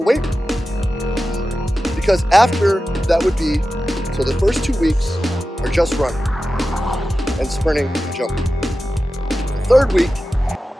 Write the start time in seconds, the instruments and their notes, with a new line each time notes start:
Already playing: synth drone F3 G#3 A#4
0.15 detuned saw bass F1, closed hi-hat
0.24 snare
0.32 detuned saw bass F1, kick, closed hi-hat, shaker
0.49 snare, closed hi-hat
0.58 kick, shaker
0.66 detuned saw bass G1, open hi-hat, shaker
0.83 detuned saw bass F1, kick, closed hi-hat
1.00 detuned saw bass F1, closed hi-hat, shaker
1.17 detuned saw bass D#1, snare, closed hi-hat
1.26 shaker
1.34 closed hi-hat, shaker
1.51 closed hi-hat
1.68 kick, closed hi-hat, shaker
1.76 snare
1.85 detuned saw bass C2, snare, closed hi-hat
1.93 kick, shaker
2.02 detuned saw bass G1, open hi-hat, shaker
2.19 detuned saw bass F1, kick, closed hi-hat
2.36 detuned saw bass F2, closed hi-hat, shaker
2.53 snare, closed hi-hat
2.61 shaker
2.70 closed hi-hat, shaker
2.87 detuned saw bass F1, closed hi-hat
2.95 snare
3.04 detuned saw bass F1, kick, closed hi-hat, shaker
3.21 snare, closed hi-hat
3.29 kick, shaker
3.37 detuned saw bass G1, open hi-hat, shaker
3.54 detuned saw bass F1, kick, closed hi-hat
3.63 shaker
3.71 detuned saw bass F1, closed hi-hat, shaker
3.88 detuned saw bass F1, snare, closed hi-hat
3.97 snare, shaker
4.05 detuned saw bass D#1, closed hi-hat, shaker
4.22 detuned saw bass F1, closed hi-hat
4.31 snare, shaker
4.39 kick, closed hi-hat, shaker
4.48 snare
4.56 snare, closed hi-hat
4.65 kick, shaker
4.73 detuned saw bass F1, open hi-hat, shaker
4.90 detuned saw bass F1, synth drone G4, kick, closed hi-hat, crash
5.07 detuned saw bass F2, closed hi-hat, shaker
5.24 snare, closed hi-hat
5.32 shaker
5.41 closed hi-hat, shaker
5.58 detuned saw bass F1, closed hi-hat
5.66 snare
5.75 detuned saw bass F1, kick, closed hi-hat, shaker
5.92 snare, closed hi-hat
6.00 kick, shaker
6.09 detuned saw bass G1, open hi-hat, shaker
6.26 detuned saw bass F1, kick, closed hi-hat
6.43 detuned saw bass F1, closed hi-hat, shaker
6.59 detuned saw bass D#1, snare, closed hi-hat
6.68 shaker
6.76 closed hi-hat, shaker
6.93 closed hi-hat
7.10 kick, closed hi-hat, shaker
7.19 snare
7.27 detuned saw bass C2, snare, closed hi-hat
7.36 kick, shaker
7.44 detuned saw bass G1, open hi-hat, shaker
7.61 detuned saw bass F1, kick, closed hi-hat
7.78 detuned saw bass F2, closed hi-hat, shaker
7.95 snare, closed hi-hat
8.04 shaker
8.12 closed hi-hat, shaker
8.29 detuned saw bass F1, closed hi-hat
8.37 snare
8.46 detuned saw bass F1, kick, closed hi-hat, shaker
8.63 snare, closed hi-hat
8.71 kick, shaker
8.80 detuned saw bass G1, open hi-hat, shaker
8.97 detuned saw bass F1, kick, closed hi-hat
9.14 detuned saw bass F1, closed hi-hat, shaker
9.31 detuned saw bass G1, snare, closed hi-hat
9.39 snare, shaker
9.48 closed hi-hat, shaker
9.65 closed hi-hat
9.81 kick, closed hi-hat, shaker
9.90 snare
9.98 snare, closed hi-hat
10.07 kick, shaker
10.15 open hi-hat, shaker
10.32 detuned saw bass F1, synth drone C5, kick, closed hi-hat
10.49 detuned saw bass F2, closed hi-hat, shaker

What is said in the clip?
weight room. Because after that would be, so the first two weeks are just running and sprinting and jumping. The third week